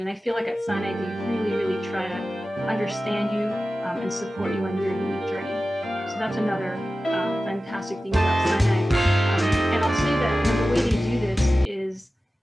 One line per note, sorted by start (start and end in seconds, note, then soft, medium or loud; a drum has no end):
0.28 0.70 A#4 medium
0.67 2.55 G2 soft
0.67 1.47 G3 soft
0.71 1.04 G2 soft
0.71 1.05 F3 soft
0.71 2.57 A#3 soft
0.71 1.06 A#3 soft
0.71 1.06 D4 soft
0.71 2.57 F4 medium
0.71 2.59 F4 soft
0.71 1.04 A4 medium
0.71 2.58 D5 medium
0.71 2.56 G5 medium
0.77 2.59 A#4 soft
1.03 1.50 G4 medium
1.18 1.51 G2 medium
1.18 1.51 F3 soft
1.18 1.51 A#3 soft
1.18 1.52 D4 medium
1.49 2.55 G3 soft
1.49 2.57 D4 soft
1.49 2.59 G4 soft
1.49 1.93 A#4 medium
1.63 1.96 G2 soft
1.63 1.97 F3 soft
1.63 1.97 A#3 soft
1.63 1.98 D4 soft
1.97 2.43 C5 medium
2.10 2.43 G2 soft
2.10 2.44 F3 medium
2.10 2.44 A#3 medium
2.10 2.44 D4 medium
2.44 2.89 D5 medium
2.56 2.89 C3 soft
2.56 4.42 C3 soft
2.56 4.38 G3 soft
2.56 2.90 G3 soft
2.56 2.90 A#3 soft
2.56 4.43 D4 soft
2.56 4.43 E4 medium
2.56 2.91 E4 soft
2.56 4.44 E4 soft
2.56 4.43 A#4 medium
2.56 3.49 C5 medium
2.56 3.49 G5 medium
2.61 4.44 A#4 soft
2.90 3.97 E5 medium
3.03 3.36 C3 soft
3.03 3.36 G3 medium
3.03 3.37 A#3 medium
3.03 3.37 E4 medium
3.49 3.82 C3 soft
3.49 3.82 G3 soft
3.49 3.83 A#3 soft
3.49 3.83 E4 medium
3.49 4.42 C5 medium
3.49 4.41 D5 medium
3.49 4.41 G5 medium
3.96 4.28 C3 soft
3.96 4.29 G3 medium
3.96 4.29 A#3 soft
3.96 4.29 E4 medium
3.96 4.44 A#4 medium
4.36 6.25 G2 soft
4.36 5.17 G3 soft
4.42 4.75 G2 soft
4.42 4.75 F3 soft
4.42 6.28 A#3 soft
4.42 4.76 A#3 soft
4.42 4.76 D4 soft
4.42 6.28 F4 medium
4.42 6.29 F4 soft
4.42 4.58 A4 medium
4.42 6.28 D5 medium
4.42 6.27 G5 medium
4.48 6.30 A4 soft
4.76 5.18 G4 medium
4.88 5.21 G2 medium
4.88 5.21 F3 medium
4.88 5.22 A#3 medium
4.88 5.22 D4 medium
5.18 6.26 G3 soft
5.18 6.26 D4 soft
5.18 6.29 G4 soft
5.18 5.35 A#4 medium
5.34 5.67 G2 soft
5.34 5.68 F3 soft
5.34 5.68 A#3 soft
5.34 5.69 D4 soft
5.34 5.82 D5 medium
5.82 6.14 G2 medium
5.82 6.15 F3 medium
5.82 6.15 A#3 medium
5.82 6.15 D4 medium
5.82 6.29 F5 medium
6.26 8.12 C3 soft
6.26 6.60 C3 soft
6.26 8.13 G3 soft
6.26 6.61 G3 soft
6.26 6.61 A#3 soft
6.26 8.13 D4 soft
6.26 8.13 E4 medium
6.26 8.13 E4 soft
6.26 7.03 A#4 medium
6.26 8.13 A#4 soft
6.26 8.13 C5 medium
6.26 6.72 D5 medium
6.26 8.13 G5 medium
6.31 6.62 E4 soft
6.75 7.07 C3 medium
6.75 7.08 G3 medium
6.75 7.08 A#3 medium
6.75 7.08 E4 medium
7.04 7.48 G3 medium
7.04 7.48 A#3 medium
7.04 7.48 E4 medium
7.04 7.48 E5 medium
7.20 7.53 C3 soft
7.20 7.53 G3 soft
7.20 7.54 A#3 soft
7.20 7.54 E4 soft
7.20 8.13 A#4 medium
7.20 8.13 E5 medium
7.66 7.99 C3 soft
7.66 7.99 G3 medium
7.66 8.00 A#3 medium
7.66 8.00 E4 medium
8.11 8.58 F2 medium
8.11 8.55 C3 loud
8.11 8.55 D#3 loud
8.11 8.45 F3 soft
8.11 8.55 A3 medium
8.11 8.46 A3 soft
8.11 8.46 D#4 medium
8.11 8.57 G4 loud
8.11 8.57 C5 loud
8.11 8.57 D#5 loud
8.11 8.57 A5 loud
8.11 kick soft
8.11 ride medium
8.16 8.47 G4 medium
8.43 9.02 F3 loud
8.43 9.02 A3 loud
8.43 9.02 D#4 medium
8.43 9.02 G4 loud
8.43 snare medium
8.59 9.04 A2 loud
8.59 8.92 F3 medium
8.59 8.92 A3 medium
8.59 8.93 D#4 medium
8.59 8.93 G4 medium
8.59 kick soft
8.59 hi-hat pedal medium
8.59 ride medium
8.90 9.33 A3 medium
8.90 9.33 C4 medium
8.90 9.34 D#4 medium
8.90 9.33 F4 loud
8.90 9.34 A4 medium
8.90 9.34 C5 loud
8.90 9.34 F5 loud
8.90 kick loud
8.90 crash loud
9.05 9.50 G2 loud
9.05 9.38 F3 soft
9.05 9.39 A3 medium
9.05 9.39 D#4 medium
9.10 9.40 G4 medium
9.36 9.80 A3 medium
9.36 9.80 C4 medium
9.36 9.81 C4 medium
9.36 9.79 D#4 medium
9.36 9.80 G4 medium
9.36 9.80 A4 medium
9.36 9.80 D#5 loud
9.36 snare soft
9.52 9.97 F2 loud
9.52 9.85 F3 medium
9.52 9.85 A3 medium
9.52 9.85 D#4 medium
9.52 9.86 G4 medium
9.52 kick soft
9.52 hi-hat pedal medium
9.52 ride medium
9.83 10.72 F3 medium
9.83 10.72 G#3 medium
9.83 10.73 C4 medium
9.83 10.72 D4 medium
9.83 10.72 F4 medium
9.83 10.73 G#4 medium
9.83 10.73 D5 loud
9.83 ride medium
9.98 10.43 D2 medium
9.98 10.31 A#2 medium
9.98 10.31 G#3 medium
9.98 10.32 C4 medium
9.98 10.32 D4 medium
9.98 kick soft
9.98 ride medium
10.28 10.88 D3 loud
10.28 10.88 A#3 loud
10.28 10.87 C4 medium
10.28 10.88 G#4 loud
10.44 10.89 A1 loud
10.44 10.77 A#2 medium
10.44 10.78 G#3 medium
10.44 10.78 C4 medium
10.44 10.78 D4 loud
10.44 kick soft
10.44 hi-hat pedal medium
10.44 ride medium
10.75 snare medium
10.75 ride medium
10.91 11.36 A#1 medium
10.91 11.23 A#2 medium
10.91 11.24 G#3 medium
10.91 11.25 C4 medium
10.91 11.25 D4 medium
10.91 kick soft
10.91 ride medium
11.37 11.65 C2 loud
11.37 11.65 A#2 medium
11.37 11.65 G#3 medium
11.37 11.65 C4 medium
11.37 11.65 D4 medium
11.37 kick soft
11.37 hi-hat pedal medium
11.37 ride medium